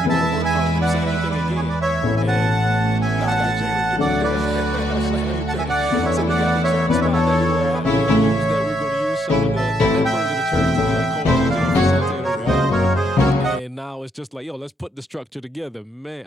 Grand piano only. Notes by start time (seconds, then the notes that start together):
0.03 E2 E3 G#3 B3 B4
2.01 A1 A2 E3 B3 C#4
2.05 A4
3.97 D2 D3 F#3 A3 D4 A4
5.92 E2 E3 B3 D4 A4
6.88 E2 E3 B3 D4 B4
7.85 C#3 E3 A3
8.09 C#3 E3 A3
9.29 C#3 E3 A3
9.80 A1 A2 E3 A3 C4 A4
10.53 E1 E2 E3 A3 C4 A4
10.77 A1 A2 E3 A3 C4 A4
11.25 E1 E2 E3 A3 C4 A4
11.57 D#2
11.63 E2
11.69 F2
11.74 F#2 C#3 F#3 A#3 F#4
12.46 C#2 C#3 F#3 A#3 F#4
12.70 F#2 C#3 F#3 A#3 F#4
13.17 C#2 C#3 F#3 A#3 F#4